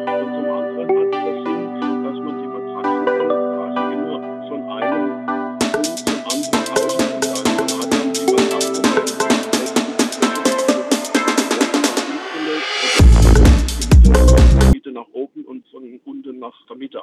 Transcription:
Already playing: B3 G4 D5
0.07 D4 G4 B4
0.89 G4
1.12 D4 G4 D5
1.45 D4 G4 B4
1.82 D4 G4 B4
1.95 E5
2.84 D4 G4 B4
3.07 D4 G4 B4
3.20 B4
3.30 D5
3.76 D4 G4 B4
4.82 D4 G4 D5
4.92 D4 G4 B4
5.28 D4 G4 B4
5.61 C4, snare, closed hi-hat, riser, shaker
5.74 cross-stick, closed hi-hat
5.84 open hi-hat, shaker
5.97 closed hi-hat, shaker
6.05 A4, snare, closed hi-hat, shaker
6.30 open hi-hat, shaker
6.43 closed hi-hat, shaker
6.53 E4 A4 C5, snare, closed hi-hat, shaker
6.66 closed hi-hat
6.76 E4 A4 C5, cross-stick, open hi-hat, shaker
6.83 closed hi-hat
6.89 C5, open hi-hat, shaker
6.99 snare, closed hi-hat, shaker
7.22 cross-stick, open hi-hat, shaker
7.35 closed hi-hat, shaker
7.45 E4 A4 C5, snare, closed hi-hat, shaker
7.58 cross-stick, closed hi-hat
7.68 open hi-hat, shaker
7.82 closed hi-hat, shaker
7.92 snare, closed hi-hat, shaker
8.15 open hi-hat, shaker
8.28 G4, closed hi-hat, shaker
8.38 snare, closed hi-hat, shaker
8.51 E4 A4 D5, closed hi-hat
8.61 open hi-hat, shaker
8.67 closed hi-hat
8.74 shaker
8.84 E4 A4 C5, snare, closed hi-hat, shaker
8.97 cross-stick
9.07 open hi-hat, shaker
9.20 E4 A4 C5, cross-stick, closed hi-hat, shaker
9.30 snare, closed hi-hat, shaker
9.43 closed hi-hat
9.53 snare, open hi-hat, shaker
9.66 closed hi-hat, shaker
9.76 snare, closed hi-hat, shaker
9.99 snare, open hi-hat, shaker
10.12 closed hi-hat, shaker
10.22 E4 A4 C5, snare, closed hi-hat, shaker
10.35 closed hi-hat
10.45 E4 A4 C5, snare, open hi-hat, shaker
10.52 closed hi-hat
10.58 C5, open hi-hat, shaker
10.68 D5, snare, closed hi-hat, shaker
10.91 snare, open hi-hat, shaker
11.05 closed hi-hat, shaker
11.15 E4 A4 C5, snare, closed hi-hat, shaker
11.28 snare, closed hi-hat
11.38 snare, open hi-hat, shaker
11.51 snare, closed hi-hat, shaker
11.61 snare, closed hi-hat, shaker
11.74 snare
11.84 snare, open hi-hat, shaker
11.97 snare, closed hi-hat, shaker
12.07 reverse cymbal
12.99 A1, kick, closed hi-hat, crash, sub drop, shaker
13.12 closed hi-hat, shaker
13.22 open hi-hat
13.35 A1, cross-stick, closed hi-hat, shaker
13.45 kick, snare, closed hi-hat, shaker
13.58 closed hi-hat, shaker
13.68 open hi-hat
13.82 closed hi-hat, shaker
13.91 kick, closed hi-hat, shaker
14.05 B1, closed hi-hat, shaker
14.15 C5, cross-stick, open hi-hat
14.28 C5, closed hi-hat, shaker
14.37 kick, snare, closed hi-hat, shaker
14.51 C2, closed hi-hat, shaker
14.61 cross-stick, open hi-hat

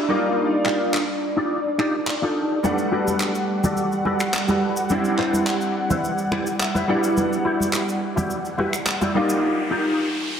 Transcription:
Already playing: D4 D5
0.08 G3 A#3 D#4 F4 G4 D5
0.65 D#4 F4 G4 F5, finger snap, clap
0.94 clap
1.36 D#4 F4 G4 D5
1.78 D#4 F4 G4 D5, finger snap
2.07 muted clean electric guitar stroke, clap
2.22 D#4 F4 G4 A4
2.63 G3 A3 B3 D4 F#5, high conga, cabasa
2.78 cabasa
2.92 F#4 G4 A4 B4
3.07 high conga, cabasa
3.20 clap, cabasa
3.35 cabasa
3.63 F#4 G4 A4 D5, high conga, low conga, cabasa
3.77 cabasa
3.92 cabasa
4.05 F#4 G4 A4 B4, high conga
4.20 finger snap, cabasa
4.33 finger snap, muted clean electric guitar stroke, clap, cabasa
4.48 F#4 G4 A4 B4, high conga, cabasa
4.77 cabasa
4.89 G3 C4 D4 E4, high conga, cabasa
5.05 cabasa
5.18 E4 B4 C5 D5, clap
5.33 high conga, cabasa
5.47 clap, cabasa
5.61 cabasa
5.90 E4 B4 C5 E5, high conga, low conga, cabasa
6.04 cabasa
6.18 cabasa
6.31 E4 B4 C5 D5 G5, finger snap, high conga
6.46 cabasa
6.59 E5, muted clean electric guitar stroke, clap, cabasa
6.74 E4 B4 C5 E5, high conga, cabasa
6.87 G3 B3 D4 E4 F#4 G4 D5 F#5
7.04 cabasa
7.17 riser, high conga, cabasa
7.33 cabasa
7.45 E4 F#4 G4 D5
7.60 high conga, cabasa
7.73 clap, cabasa
7.89 cabasa
8.16 E4 F#4 G4 D5, high conga, low conga, cabasa
8.30 cabasa
8.45 cabasa
8.58 E4 F#4 G4 B4, high conga
8.73 finger snap, cabasa
8.86 finger snap, muted clean electric guitar stroke, clap, cabasa
9.01 E4 F#4 G4 D5, high conga, cabasa
9.14 G3 A#3 D4 D#4 F4 G4 D5
9.30 cabasa
9.70 D#4 F4 G4 A#4

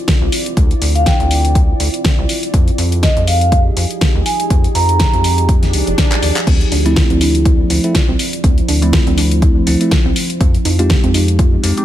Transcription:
Already playing: C4 E4 F4 D5
0.08 kick, snare, closed hi-hat
0.22 C2
0.32 open hi-hat
0.46 closed hi-hat
0.57 D2, kick, closed hi-hat
0.71 closed hi-hat
0.82 D2, open hi-hat
0.95 F5, closed hi-hat
1.06 G5, kick, snare, closed hi-hat
1.20 D2, closed hi-hat
1.31 open hi-hat
1.45 closed hi-hat
1.55 kick, closed hi-hat
1.80 D2, open hi-hat
1.94 closed hi-hat
2.04 kick, snare, closed hi-hat
2.18 C2
2.29 F3 D#4 G4 G#4, open hi-hat
2.43 closed hi-hat
2.54 F2, kick, closed hi-hat
2.68 closed hi-hat
2.78 F2, open hi-hat
2.92 closed hi-hat
3.03 D#5, kick, snare, closed hi-hat
3.17 F2, closed hi-hat
3.27 F5, open hi-hat
3.41 F5, closed hi-hat
3.52 kick, closed hi-hat
3.77 F2, open hi-hat
3.91 closed hi-hat
4.01 kick, snare, closed hi-hat
4.15 D#2
4.26 G#5, open hi-hat
4.40 closed hi-hat
4.50 F2, kick, closed hi-hat
4.64 closed hi-hat
4.75 F2 A#5, open hi-hat
4.89 closed hi-hat
5.00 kick, snare, closed hi-hat
5.13 F2, closed hi-hat
5.24 open hi-hat
5.38 closed hi-hat
5.49 kick, closed hi-hat, swell
5.63 snare, closed hi-hat
5.73 C2, open hi-hat
5.87 F1, closed hi-hat
5.98 kick, snare, closed hi-hat
6.12 clap, closed hi-hat
6.23 D#2, open hi-hat
6.36 clap, closed hi-hat
6.47 D2 C4 E4 D5, kick, closed hi-hat, crash
6.61 closed hi-hat
6.72 D2 D4, open hi-hat
6.85 F3 A3 C4 E4, closed hi-hat
6.96 F4, kick, snare, closed hi-hat
7.10 D2 C4, closed hi-hat
7.21 D4, open hi-hat
7.35 closed hi-hat
7.45 E4, kick, closed hi-hat
7.70 D2 F3 A3 C4 E4, open hi-hat
7.84 F3 A3 C4 E4, closed hi-hat
7.95 F4, kick, snare, closed hi-hat
8.09 C2 C4
8.19 open hi-hat
8.33 closed hi-hat
8.44 D2 C4 C5, kick, closed hi-hat
8.58 closed hi-hat
8.68 D2 D4, open hi-hat
8.82 F3 A3 C4 E4, closed hi-hat
8.93 F4, kick, snare, closed hi-hat
9.07 D2 C4, closed hi-hat
9.18 D4, open hi-hat
9.31 closed hi-hat
9.42 E4, kick, closed hi-hat
9.67 D2 F3 A3 C4 E4, open hi-hat
9.81 F3 A3 C4 E4, closed hi-hat
9.91 F4, kick, snare, closed hi-hat
10.05 C2 C4
10.16 D#4, open hi-hat
10.30 closed hi-hat
10.41 F2 C4, kick, closed hi-hat
10.54 closed hi-hat
10.65 F2 D#4, open hi-hat
10.79 G#3 C4 D#4 F4 G4, closed hi-hat
10.90 G4, kick, snare, closed hi-hat
11.04 F2 C4, closed hi-hat
11.14 D#4, open hi-hat
11.28 closed hi-hat
11.39 F4, kick, closed hi-hat
11.63 F2 G#3 C4 D#4 G4, open hi-hat
11.77 G#3 C4 D#4 G4, closed hi-hat

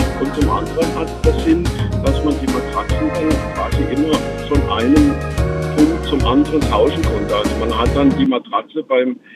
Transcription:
Already playing: G#3 A#3 C4 F4 G#4 A#4
0.00 G1 G#3 C4 F4 F#4 C5 C#5, kick, snare, clap, ride, tambourine
0.25 D#4 F#4 A#4, ride, tambourine
0.33 snare
0.41 G#1 G#2 F#3 G#3 A#3 C4 F4 F#4 A#4, kick, ride, tambourine
0.66 ride, tambourine
0.82 A#1 G#3 C4 F4 F#4 G#4, snare, clap, ride, tambourine
1.07 F#3 A#3 C4 F4, ride, tambourine
1.23 C2 G#3 C4 F4 F#4 A#4, kick, snare, tambourine
1.38 snare
1.49 C#2, clap, tambourine
1.65 C2 G#4, kick, snare, clap, tambourine
1.79 floor tom
1.91 D#5, floor tom, tambourine
2.06 C#2 C#3 F3 G#3 A#3 C#4 D#4 F4 A#4, kick, tambourine, splash
2.31 snare, ride, tambourine
2.48 A#1 G#3 C#4 D#4 F4 G#4 A#4 C#5, snare, clap, ride, tambourine
2.72 ride, tambourine
2.88 F1 D#3 A3 C4 D#4 F4 A4 C5 D#5, kick, ride, tambourine
3.15 clap, ride, tambourine
3.30 A1 A3 C4 D#4 F4 C5, kick, snare, clap, ride, tambourine
3.55 C2 G#4 C#5 F5, ride, tambourine
3.72 A#1 A#2 C3 C#3 G#3 A#3 C#4 F4 G#4 C#5, kick, ride, tambourine
3.97 ride, tambourine
4.13 G#1 A#3 C#4 F4 G#4 C#5, snare, clap, ride, tambourine
4.38 ride, tambourine
4.55 F2 A#3 C#4 F4 G#4 A#4, kick, ride, tambourine
4.70 F5
4.79 G#4 D#5, clap, ride, tambourine
4.96 D2 A#3 C#4 F4 G#4 C5, kick, snare, clap, ride, tambourine
5.21 ride, tambourine
5.29 snare
5.36 D#2 D#3 F#3 A#3 C#4 D#4 F4 F#4 C#5, kick, ride, tambourine
5.62 ride, tambourine
5.78 C2 A#3 D#4 F4 F#4 A#4 C5, snare, clap, ride, tambourine
6.03 A#4, ride, tambourine
6.19 A#1 A#3 C#4 D#4 F4 F#4 C#5, kick, ride, tambourine
6.45 clap, ride, tambourine
6.61 C#2 A#3 D#4 F4 F#4 C5 D#5, kick, snare, clap, ride, tambourine
6.78 D#5
6.85 F2 F#4 A#4 C#5, ride, tambourine
6.95 snare
7.03 G#1 G#2 A#3 D#4 F#4 G#4 C#5, kick, ride, tambourine
7.28 F#3 A#3 C#4, snare, ride, tambourine
7.44 C#2 A#3 D#4 F#4 G#4 C#5, snare, clap, ride, tambourine
7.69 ride, tambourine
7.85 D#2 A#3 D#4 F#4 G#4 C#5, kick, snare, tambourine
8.11 clap, high tom, tambourine

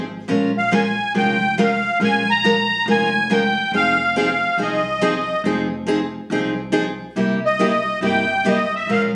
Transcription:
Already playing: G#1
0.28 A#1 F3 G#3 C#4 F4 A#4
0.58 F5
0.71 F3 G#3 C#4 F4 A#4 G#5
1.14 F1 F3 G#3 C#4 F4 A#4 G5
1.58 F3 G#3 C#4 F4 A#4 F5
2.00 A#1 F3 G#3 C#4 F4 A#4
2.04 G#5
2.30 A#5
2.44 F3 G#3 C#4 F4 A#4
2.86 F1 F3 G#3 C#4 F4 A#4
2.91 G#5
3.30 F3 G#3 C#4 F4 A#4 G5
3.72 F1 F3 C4 D#4 G#4
3.76 F5
4.16 F3 C4 D#4 G#4 F5
4.57 C2 F3 C4 D#4 G#4 D#5
5.01 F3 C4 D#4 G#4
5.44 F1 F3 C4 D#4 G#4
5.87 F3 C4 D#4 G#4
6.30 C2 F3 C4 D#4 G#4
6.72 F3 C4 D#4 G#4
7.16 C2 C3 G3 A#3 E4 G4
7.45 D#5
7.59 C3 G3 A#3 E4 G4
8.01 G1 C3 G3 A#3 E4 G4
8.05 G5
8.45 C3 G3 A#3 E4 G4 D#5
8.75 E5
8.87 A#1 F3 G#3 C#4 F4 A#4
8.91 F5

